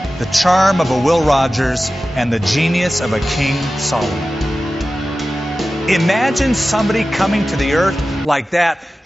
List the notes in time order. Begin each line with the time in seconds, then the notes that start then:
0.03 F#1 F#2 C#3 F#3 A3 C#4 F#4 E5, kick, open hi-hat
0.42 F#1 F#3 A3 C#4 F#4 G#5
0.62 F#3 A3 C#4 F#4
0.81 F#1 F#2 C#3 F#3 A3 C#4 F#4, open hi-hat
0.85 snare
1.21 F#1 F#3 A3 C#4 F#4 F#5, kick
1.43 muted overdriven electric guitar stroke
1.63 F#1 E5, kick, open hi-hat
1.84 F#3 A3 C#4 F#4
2.03 F#1, kick
2.23 muted overdriven electric guitar stroke
2.42 E2 F#2 C#3 F#3 A3 C#4 F#4 G#4, snare, open hi-hat
2.82 F#1 F#3 A3 C#4 F#4
3.02 F#3 A3 C#4 F#4
3.22 D2 D3 A3 D4 F#4, kick, crash
3.62 D2 A3 D4 F#4, ride
4.01 D2 D3 A3 D4 E4 F#4, snare, ride
4.41 D2 A3 D4 F#4, kick, ride
4.80 D2 D4, kick, ride
5.19 D2 A3 D4 F#4, ride
5.59 D2 D3 A3 D4 E4 F#4, snare, ride
5.99 A2, snare, ride
6.03 F#4
6.39 C#2 C#3 E3 G#3 C#4 E4, kick, ride
6.79 C#2 G#3 C#4 E4, ride
7.18 C#2 E3 G#3 C#4 E4, snare, ride
7.59 C#2 G#3 C#4 E4, kick, ride
7.98 C#2 C#4, kick, ride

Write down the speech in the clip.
the charm of a Will Rogers, and the genius of a King Solomon. Imagine somebody coming to the earth like that,